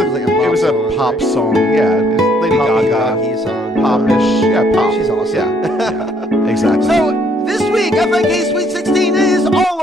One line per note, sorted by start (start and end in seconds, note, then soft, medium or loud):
0.00 1.21 B3 medium
0.00 1.21 C#4 medium
0.00 1.22 E4 medium
0.00 1.22 F#4 medium
0.27 0.88 A4 loud
0.88 1.18 G#4 loud
1.21 1.49 B3 medium
1.21 1.50 C#4 medium
1.21 1.50 E4 medium
1.21 1.50 F#4 medium
1.52 3.72 A3 medium
1.52 3.73 C#4 medium
1.52 3.73 E4 medium
1.52 2.18 A4 medium
1.52 3.74 G#5 medium
2.19 2.50 B4 loud
2.51 2.83 A4 medium
2.83 3.46 E4 medium
3.46 3.91 F#4 medium
3.75 4.04 A3 medium
3.75 4.05 C#4 medium
3.75 4.05 E4 medium
3.75 4.06 G#4 medium
4.07 6.27 A3 medium
4.07 6.28 C#4 medium
4.07 6.29 E4 medium
4.07 4.42 B4 medium
4.07 6.29 G#5 medium
4.42 4.73 A4 medium
4.74 5.39 G#4 medium
5.38 5.97 F#4 medium
6.31 6.60 A3 medium
6.31 6.60 C#4 medium
6.31 6.60 E4 medium
6.31 6.61 G#4 medium
6.62 8.83 A3 medium
6.62 8.83 B3 medium
6.62 8.84 D4 medium
6.66 8.85 F#4 loud
6.97 7.62 F#4 medium
7.60 7.92 G#4 medium
7.92 8.23 A4 loud
8.23 8.83 D5 loud
8.86 9.15 A3 medium
8.86 9.15 C#4 medium
8.86 9.16 D4 medium
8.86 9.16 F#4 loud
9.17 9.64 A3 medium
9.17 9.64 C#4 medium
9.17 9.64 D4 medium
9.17 9.64 F#4 loud
9.52 9.64 F#4 medium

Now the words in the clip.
I a, think like a pop it was song, a pop right? song. Yeah, it was Lady Poppy, Gaga, rocky song. I popish. Yeah, pop. She's awesome. Yeah, yeah, exactly. So this week, FNK Sweet 16 is all